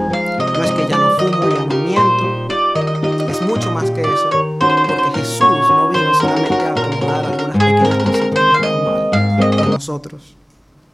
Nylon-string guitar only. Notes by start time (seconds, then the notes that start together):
0.10 F3 G#3 D#4
0.38 C3
0.64 F3 G#3 D#4
0.90 F3 G#3 D#4
1.17 D#3
1.42 D#4 F4 G4
1.69 D#4 F4 G4
1.96 A#2
2.22 D#4 F4 G4
2.49 D#4 F4 G4
2.75 D#3
3.02 D#4 F4 G4
3.28 D#4 F4 G4
3.55 A#2
3.81 D#4 F4 G4
4.07 D#4 F4 G4
4.34 D#3
4.61 C#4 D#4 F#4
4.87 C#4 D#4 F#4
5.15 A#2
5.41 C#4 D#4 F#4
5.69 C#4 D#4 F#4
5.95 D#3
6.23 C#4 D#4 F#4
6.49 C#4 D#4 F#4
6.75 A#2
7.01 C#4 D#4 F#4
7.27 C#4 D#4 F#4
7.54 G#2
7.81 G#3 A#3 C4
8.06 G#3 A#3 C4
8.32 D#3
8.58 G#3 A#3 C4
8.85 G#3 A#3 C4
9.12 G#2
9.38 G#3 A#3 C4
9.66 G#3 A#3 C4